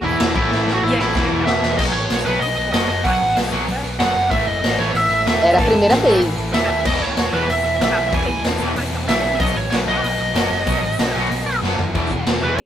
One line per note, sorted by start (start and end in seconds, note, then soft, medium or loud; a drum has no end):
0.00 0.14 E1 medium
0.00 0.34 E2 medium
0.00 0.34 B2 loud
0.00 0.35 E3 loud
0.00 0.35 E3 medium
0.04 0.36 E2 medium
0.04 0.35 B2 loud
0.04 0.35 E4 loud
0.20 0.33 E1 loud
0.20 snare loud
0.20 crash medium
0.35 0.48 A1 medium
0.35 0.81 A2 medium
0.35 0.83 E3 medium
0.35 0.83 A3 medium
0.35 0.73 E4 loud
0.35 kick loud
0.51 0.64 A1 medium
0.51 snare medium
0.67 0.80 A1 medium
0.67 snare medium
0.73 0.83 F#4 loud
0.82 0.96 A1 medium
0.82 1.13 A2 medium
0.82 1.14 E3 medium
0.82 1.15 A3 medium
0.82 1.00 E4 medium
0.99 1.12 A1 medium
0.99 1.44 E4 medium
0.99 snare medium
1.14 1.28 E1 loud
1.14 1.61 E2 medium
1.14 1.61 B2 loud
1.14 1.60 E3 loud
1.14 kick loud
1.14 snare medium
1.31 1.44 E1 medium
1.45 1.59 E1 loud
1.45 1.75 E5 loud
1.45 snare loud
1.61 1.75 E1 medium
1.61 1.78 E2 medium
1.61 1.76 B2 medium
1.61 1.77 E3 medium
1.61 snare loud
1.77 1.91 B1 loud
1.77 1.94 B2 medium
1.77 1.94 F#3 loud
1.77 1.93 B3 loud
1.77 1.82 D#5 loud
1.77 kick loud
1.77 crash loud
1.93 2.07 A1 medium
1.93 2.08 B2 medium
1.93 2.09 F#3 loud
1.93 2.09 B3 medium
1.93 2.25 C#5 medium
2.08 2.23 B1 medium
2.08 2.26 B2 medium
2.08 2.26 F#3 medium
2.08 2.25 B3 loud
2.08 snare loud
2.08 open hi-hat medium
2.25 2.38 B1 medium
2.25 2.39 B2 medium
2.25 2.40 F#3 medium
2.25 2.40 B3 medium
2.25 2.40 B4 medium
2.39 2.54 B1 medium
2.39 2.56 B2 loud
2.39 2.55 F#3 medium
2.39 2.55 B3 medium
2.39 2.71 D#5 medium
2.39 open hi-hat medium
2.56 2.70 B1 medium
2.56 2.71 B2 medium
2.56 2.71 F#3 medium
2.56 2.72 B3 loud
2.72 2.86 F#1 medium
2.72 2.88 B2 medium
2.72 2.88 F#3 medium
2.72 2.87 B3 medium
2.72 3.06 D#5 loud
2.72 snare loud
2.72 open hi-hat medium
2.88 3.02 F#1 medium
2.88 3.03 B2 medium
2.88 3.03 F#3 medium
2.88 3.04 B3 medium
3.04 3.18 B1 medium
3.04 3.20 B2 medium
3.04 3.20 F#3 medium
3.04 3.19 B3 loud
3.04 3.34 F#5 loud
3.04 kick loud
3.04 open hi-hat medium
3.20 3.34 A1 medium
3.20 3.34 B2 medium
3.20 3.34 F#3 medium
3.20 3.35 B3 loud
3.35 3.50 B1 medium
3.35 3.51 B2 medium
3.35 3.51 F#3 medium
3.35 3.50 B3 medium
3.35 snare medium
3.35 open hi-hat medium
3.51 3.65 B1 medium
3.51 3.66 B2 medium
3.51 3.66 F#3 medium
3.51 3.67 B3 medium
3.67 3.81 B1 medium
3.67 3.83 B2 loud
3.67 3.83 F#3 medium
3.67 3.83 B3 loud
3.67 open hi-hat medium
3.84 3.97 B1 medium
3.84 3.98 B2 medium
3.84 3.98 F#3 medium
3.84 3.99 B3 loud
3.99 4.13 F#1 loud
3.99 4.15 B2 medium
3.99 4.15 F#3 medium
3.99 4.14 B3 medium
3.99 4.29 F#5 loud
3.99 snare loud
3.99 open hi-hat medium
4.15 4.29 F#1 medium
4.15 4.30 B2 medium
4.15 4.30 F#3 medium
4.15 4.30 B3 medium
4.30 4.45 A1 loud
4.30 4.46 A2 loud
4.30 4.46 E3 loud
4.30 4.45 A3 loud
4.30 4.47 E5 loud
4.30 kick loud
4.30 open hi-hat soft
4.45 4.60 F#1 medium
4.45 4.62 A2 medium
4.45 4.62 E3 medium
4.45 4.63 A3 medium
4.45 4.79 D#5 medium
4.62 4.76 A1 medium
4.62 4.79 A2 medium
4.62 4.78 E3 medium
4.62 4.78 A3 loud
4.62 snare loud
4.62 open hi-hat medium
4.78 4.92 A1 medium
4.78 4.94 A2 medium
4.78 4.94 E3 medium
4.78 4.94 A3 medium
4.78 4.96 C#5 medium
4.94 5.07 A1 medium
4.94 5.10 A2 medium
4.94 5.11 E3 loud
4.94 5.09 A3 loud
4.94 5.26 E5 medium
4.94 open hi-hat medium
5.10 5.23 A1 medium
5.10 5.25 A2 medium
5.10 5.27 E3 medium
5.10 5.26 A3 loud
5.26 5.40 E1 loud
5.26 5.42 A2 medium
5.26 5.42 E3 medium
5.26 5.41 A3 medium
5.26 5.57 E5 loud
5.26 snare loud
5.26 open hi-hat medium
5.42 5.55 E1 medium
5.42 5.57 A2 medium
5.42 5.58 E3 medium
5.42 5.58 A3 medium
5.58 5.72 A1 loud
5.58 5.73 A2 loud
5.58 5.74 E3 loud
5.58 5.72 A3 loud
5.58 5.88 A5 loud
5.58 kick loud
5.58 open hi-hat medium
5.74 5.87 F#1 medium
5.74 5.88 A2 medium
5.74 5.90 E3 medium
5.74 5.89 A3 loud
5.89 6.03 A1 loud
5.89 6.04 A2 medium
5.89 6.05 E3 medium
5.89 6.03 A3 medium
5.89 snare loud
5.89 open hi-hat medium
6.05 6.19 A1 medium
6.05 6.20 A2 medium
6.05 6.21 E3 medium
6.05 6.21 A3 medium
6.21 6.34 A1 medium
6.21 6.36 A2 medium
6.21 6.37 E3 loud
6.21 6.35 A3 loud
6.21 open hi-hat medium
6.37 6.51 A1 medium
6.37 6.51 A2 medium
6.37 6.52 E3 loud
6.37 6.52 A3 loud
6.52 6.67 E1 medium
6.52 6.68 A2 medium
6.52 6.68 E3 medium
6.52 6.67 A3 medium
6.52 6.86 E5 loud
6.52 snare loud
6.52 open hi-hat medium
6.68 6.82 D#2 medium
6.68 6.84 A2 medium
6.68 6.84 E3 medium
6.68 6.84 A3 medium
6.84 6.98 E1 loud
6.84 7.00 E2 loud
6.84 6.99 B2 medium
6.84 6.99 E3 loud
6.84 7.02 D#5 loud
6.84 kick loud
6.84 crash medium
7.00 7.14 C#2 medium
7.00 7.15 E2 medium
7.00 7.15 B2 medium
7.00 7.16 E3 medium
7.00 7.34 C#5 medium
7.16 7.30 E1 medium
7.16 7.32 E2 medium
7.16 7.31 B2 medium
7.16 7.31 E3 medium
7.16 snare loud
7.16 open hi-hat medium
7.32 7.46 E1 medium
7.32 7.45 E2 medium
7.32 7.46 B2 medium
7.32 7.46 E3 loud
7.32 7.50 B4 medium
7.46 7.62 E1 medium
7.46 7.63 E2 medium
7.46 7.63 B2 loud
7.46 7.62 E3 medium
7.46 7.81 E5 medium
7.46 open hi-hat medium
7.63 7.78 E1 medium
7.63 7.78 E2 medium
7.63 7.79 B2 medium
7.63 7.79 E3 loud
7.79 7.94 B1 loud
7.79 7.95 E2 medium
7.79 7.94 B2 medium
7.79 7.94 E3 medium
7.79 8.14 E5 loud
7.79 snare loud
7.79 open hi-hat medium
7.95 8.10 B1 medium
7.95 8.10 E2 medium
7.95 8.11 B2 medium
7.95 8.11 E3 loud
8.11 8.26 E1 loud
8.11 8.28 E2 loud
8.11 8.27 B2 loud
8.11 8.27 E3 loud
8.11 8.43 G#5 loud
8.11 kick loud
8.11 open hi-hat medium
8.28 8.41 C#2 medium
8.28 8.42 E2 medium
8.28 8.43 B2 medium
8.28 8.43 E3 loud
8.43 8.57 E1 medium
8.43 8.59 E2 medium
8.43 8.58 B2 medium
8.43 8.58 E3 medium
8.43 snare loud
8.43 open hi-hat medium
8.59 8.73 E1 medium
8.59 8.75 E2 medium
8.59 8.75 B2 medium
8.59 8.76 E3 loud
8.76 8.89 E1 medium
8.76 8.91 E2 loud
8.76 8.90 B2 loud
8.76 8.89 E3 loud
8.76 open hi-hat medium
8.91 9.05 E1 medium
8.91 9.06 E2 medium
8.91 9.06 B2 loud
8.91 9.07 E3 loud
9.07 9.21 B1 medium
9.07 9.22 E2 medium
9.07 9.22 B2 medium
9.07 9.21 E3 medium
9.07 9.38 E5 loud
9.07 snare loud
9.07 open hi-hat medium
9.22 9.37 B1 loud
9.22 9.39 E2 medium
9.22 9.37 B2 medium
9.22 9.38 E3 medium
9.38 9.53 B1 medium
9.38 9.55 B2 loud
9.38 9.54 F#3 loud
9.38 9.54 B3 loud
9.38 9.57 D#5 loud
9.38 kick loud
9.38 open hi-hat medium
9.54 9.69 A1 loud
9.54 9.70 B2 medium
9.54 9.70 F#3 medium
9.54 9.71 B3 loud
9.54 9.69 C#5 loud
9.70 9.85 B1 loud
9.70 9.87 B2 medium
9.70 9.87 F#3 medium
9.70 9.86 B3 medium
9.70 9.75 C#5 loud
9.70 snare loud
9.70 open hi-hat medium
9.86 10.01 B1 medium
9.86 10.02 B2 medium
9.86 10.02 F#3 medium
9.86 10.04 B3 loud
9.86 11.59 D#5 medium
10.03 10.16 B1 medium
10.03 10.18 B2 medium
10.03 10.18 F#3 loud
10.03 10.18 B3 loud
10.03 open hi-hat medium
10.18 10.32 B1 medium
10.18 10.33 B2 medium
10.18 10.33 F#3 medium
10.18 10.35 B3 loud
10.34 10.48 F#1 medium
10.34 10.50 B2 medium
10.34 10.50 F#3 medium
10.34 10.50 B3 medium
10.34 snare loud
10.34 open hi-hat medium
10.51 10.64 F#1 medium
10.51 10.65 B2 medium
10.51 10.66 F#3 medium
10.51 10.66 B3 medium
10.67 10.80 B1 loud
10.67 10.83 B2 loud
10.67 10.82 F#3 medium
10.67 10.82 B3 loud
10.67 kick loud
10.67 open hi-hat medium
10.82 10.96 A1 medium
10.82 10.98 B2 medium
10.82 10.99 F#3 loud
10.82 10.99 B3 loud
10.99 11.12 B1 medium
10.99 11.14 B2 medium
10.99 11.14 F#3 medium
10.99 11.13 B3 loud
10.99 snare loud
10.99 open hi-hat medium
11.14 11.28 B1 medium
11.14 11.28 B2 medium
11.14 11.29 F#3 medium
11.14 11.30 B3 loud
11.30 11.43 B1 loud
11.30 11.46 B2 loud
11.30 11.46 F#3 loud
11.30 11.45 B3 loud
11.30 open hi-hat medium
11.45 11.59 B1 medium
11.45 11.61 B2 medium
11.45 11.62 F#3 medium
11.45 11.62 B3 loud
11.62 11.75 F#1 medium
11.62 11.78 B2 medium
11.62 11.78 F#3 medium
11.62 11.77 B3 medium
11.62 snare medium
11.78 11.91 F#1 medium
11.78 11.93 B2 medium
11.78 11.94 F#3 medium
11.78 11.93 B3 medium
11.78 floor tom medium
11.94 12.09 E1 medium
11.94 12.10 E2 loud
11.94 12.09 B2 loud
11.94 12.09 E3 loud
11.94 kick loud
11.94 crash medium
12.10 12.25 E1 medium
12.10 12.25 E2 medium
12.10 12.26 B2 medium
12.10 12.27 E3 medium
12.10 kick medium
12.26 12.40 E1 medium
12.26 12.42 E2 medium
12.26 12.42 B2 medium
12.26 12.41 E3 medium
12.26 snare loud
12.26 crash medium
12.42 12.56 E1 medium
12.42 12.57 E2 medium
12.42 12.58 B2 medium
12.42 12.58 E3 loud
12.42 12.58 B4 loud